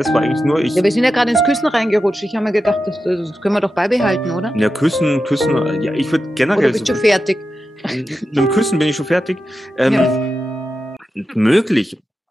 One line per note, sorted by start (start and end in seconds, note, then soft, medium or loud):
0.00 1.31 C3 soft
0.00 1.36 C5 medium
0.00 1.36 D#5 medium
0.05 4.01 D#3 soft
0.05 1.35 G5 medium
1.35 2.66 F5 medium
2.65 4.00 D#5 medium
4.00 6.84 C3 medium
4.00 4.93 D5 medium
4.93 5.41 C5 medium
5.41 9.97 D#3 soft
5.41 6.88 A#4 medium
6.88 8.38 G#4 medium
8.38 9.97 G4 medium
9.97 10.97 C3 medium
9.97 10.97 D#5 loud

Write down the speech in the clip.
Es war eigentlich nur ich. Ja, wir sind ja gerade ins Küssen reingerutscht. Ich habe mir gedacht, das, das können wir doch beibehalten, oder? Ja, küssen, küssen. Ja, ich würde Oder generell. bist so- du fertig? mit dem Küssen bin ich schon fertig. Ähm, Möglich.